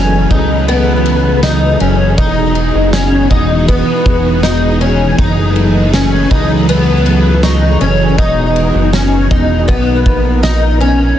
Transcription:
Already playing: F#1 E3 F#3 C#4 G#4 A4 B4 G#5
0.30 C#2 D#4, kick, ride
0.68 B3, ride
1.06 ride
1.43 D#4, snare, ride, tambourine
1.80 F#1 C#4, ride
2.18 E1 E3 B3 D#4 F#4, kick, ride
2.55 ride
2.75 F#1
2.93 C#4, snare, ride, tambourine
3.30 E1 D#4, kick, ride
3.68 B3, kick, ride
4.06 E1, kick, ride
4.43 D#4, snare, ride, tambourine
4.81 C#4, ride
5.18 F#1 E3 F#3 D#4 A4 B4, kick, ride
5.56 ride
5.93 C#4, snare, ride, tambourine
6.31 C#2 D#4, kick, ride
6.69 B3, ride
7.06 ride
7.43 D#4 C#6, snare, ride, tambourine
7.81 F#1 C#4, ride
8.18 E1 E3 B3 D#4 F#4, kick, ride
8.56 ride
8.75 F#1
8.93 C#4, snare, ride, tambourine
9.31 E1 D#4, kick, ride
9.68 B1 B3 A#4, kick, ride
10.06 A#1, kick, ride
10.43 D#4, snare, ride, tambourine
10.81 C#4, ride

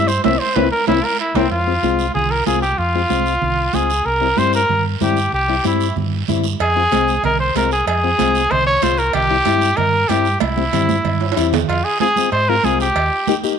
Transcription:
Already playing: G2
0.08 C5, short guiro
0.24 C2 A#3 C4 E4 E5, high conga, high timbale, long guiro
0.40 C5
0.55 C2 A#3 C4 E4 B4, high conga, high timbale, long guiro
0.72 A#4
0.87 C2 A#3 C4 E4, high conga, high timbale, long guiro
1.04 A#4
1.20 E4
1.34 C2 A#3 C4 E4, high conga, high timbale, long guiro
1.51 F2 F4, high conga, long guiro
1.67 G#3 C4 F4
1.83 C2 G#3 C4 F4, high conga, short guiro
1.99 short guiro
2.15 C2 G#4, high conga, low conga, long guiro
2.31 A#4
2.46 C2 G#3 C4 F4 G#4, high conga, short guiro
2.62 G4, short guiro
2.78 F2 F4, high conga, long guiro
2.95 G#3 C4 F4
3.09 C2 G#3 C4 F4, high conga, short guiro
3.26 short guiro
3.42 C2, high conga, low conga, long guiro
3.73 C#2 G#3 C4 F4 G#4, high conga, short guiro
3.90 short guiro
4.05 C2 A#4, high conga, long guiro
4.20 G3 C4 E4
4.37 G2 G3 C4 E4 C5, high conga, short guiro
4.53 A#4, short guiro
4.69 G2, high conga, low conga, long guiro
5.00 G2 G3 C4 E4 G4, high conga, low conga, short guiro
5.17 short guiro
5.32 C2 G4, high conga, long guiro
5.48 G3 C4 E4
5.64 G2 G3 C4 E4, high conga, short guiro
5.80 short guiro
5.96 G2, high conga, low conga, long guiro
6.28 G2 G3 C4 E4, high conga, low conga, short guiro
6.44 short guiro
6.60 F2 G#4, cowbell, high conga, long guiro
6.76 G#3 C4 F4
6.92 C2 G#3 C4 G#4, cowbell, high conga, short guiro
7.08 short guiro
7.23 C2 A#4, cowbell, high conga, low conga, long guiro
7.40 C5
7.55 C2 G#3 C4 F4 A#4, cowbell, high conga, short guiro
7.71 G#4, short guiro
7.87 F2 G#4, cowbell, high conga, long guiro
8.03 G#3 C4 F4
8.18 C2 G#3 C4 F4, cowbell, high conga, short guiro
8.35 short guiro
8.51 C2 C5, cowbell, high conga, low conga, long guiro
8.67 C#5
8.82 C2 G#3 C4 F4 C5, cowbell, high conga, short guiro
8.98 A#4, short guiro
9.13 C2 G4, cowbell, high conga, low conga, long guiro
9.30 G3 C4 E4
9.45 G2 G3 C4 E4, cowbell, high conga, short guiro
9.61 short guiro
9.77 G2 A#4, cowbell, high conga, low conga, long guiro
10.09 G2 G3 C4 E4 G4, cowbell, high conga, short guiro
10.25 short guiro
10.40 C2 E4, cowbell, high conga, long guiro
10.57 G3 C4 E4, high conga
10.73 G2 G3 C4 E4, cowbell, low conga, short guiro
10.89 high conga, short guiro
11.05 G2, cowbell, low conga, long guiro
11.21 high timbale
11.32 high timbale
11.36 E2 G3 C4 E4, cowbell, short guiro
11.53 low conga, low timbale, short guiro
11.68 F2 F4, cowbell, long guiro
11.85 G#4
12.00 G#3 C4 F4 G#4, high conga, short guiro
12.16 G#3 C4 F4, high conga, short guiro
12.32 G#2 C5, cowbell, long guiro
12.49 G#3 C4 F4 A#4
12.63 C2 G#3 C4 F4 G#4, high conga, short guiro
12.80 G4, short guiro
12.95 D#2, cowbell, long guiro
13.27 A#3 D#4 G4, high conga, short guiro
13.43 A#3 D#4 G4, short guiro

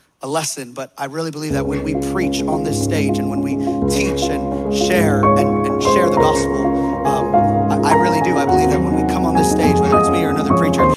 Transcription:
1.50 C#2
1.65 C#4
1.79 G#3
1.95 F4
2.23 C#4
2.39 G#3
2.52 F4
2.67 G#2
2.81 C#4
2.95 G#3
3.09 F4
3.37 C#4
3.52 G#3
3.67 F4
3.82 C#2
3.95 C#4
4.09 G#3
4.22 F4
4.52 C#4
4.65 G#3
4.81 F4
4.95 G#2
5.10 C#4
5.23 G#3 C#5 C#6
5.38 F4
5.70 C#4
5.85 G#3 C5 C6
6.03 F4
6.17 C#2 A#4 A#5
6.35 C#4
6.50 G#3
6.64 F4
6.93 C#4
7.05 G#3 G#4 G#5
7.21 F4
7.34 G#2 F4 F5
7.48 C#4
7.64 G#3
7.79 F4
7.91 A#4 A#5
8.08 C#4
8.21 G#3 G#4 G#5
8.35 F4
8.47 D#2 F#4 F#5
8.64 C4
8.78 F#3
8.92 D#4
9.22 C4
9.35 F#3 G#4 G#5
9.51 D#4
9.63 F2 G#4 G#5
9.78 G#3
9.92 F3 D#5 D#6
10.08 C#4
10.37 G#3
10.50 F3 C#5 C#6
10.64 C#4
10.79 D#2 C5 C6

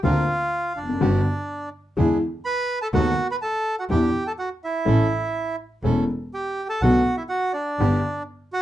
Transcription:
0.03 D2 D3 A#3 C4 D4 F4 A#4 F5
0.76 F1 D4 D5
0.83 E2
0.89 F2
0.94 F#2
1.01 G1 G2 D3 G3 B3 F#4 G4
1.97 E2 D3 E3 G#3 B3 D4 E4 G#4
2.45 B4 B5
2.82 A4 A5
2.93 D#2 D#3 A3 B3 D#4 F#4 A4 F#5
3.31 B4 B5
3.42 A4 A5
3.79 F#4 F#5
3.89 E2 E3 B3 D4 E4 G4 G5
4.27 A4 A5
4.39 F#4 F#5
4.64 E4 E5
4.85 A1 A2 E3 A3 C#4 E4 A4
5.83 E1 E2 E3 A3 C#4 E4 A4
6.34 G4 G5
6.69 A4 A5
6.81 B1 B2 D3 A3 B3 D4 F#4 A4 F#5
7.17 E4 E5
7.29 F#4 F#5
7.53 D4 D5
7.79 G1 G2 D3 G3 B3 D4 G4
8.53 F#4 F#5

